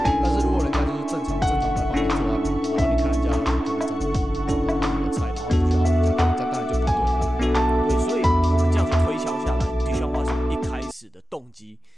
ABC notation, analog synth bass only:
X:1
M:4/4
L:1/16
Q:"Swing 16ths" 1/4=88
K:Emix
V:1 name="Analog synth bass" clef=bass
B,,,3 z B,,, z2 F,,,6 z F,,, z | B,,,3 z B,,, z2 F,,,6 z3 | E,,3 z E,, z2 B,,,6 z B,,, z | E,,3 z E,, z2 B,,,6 z3 |]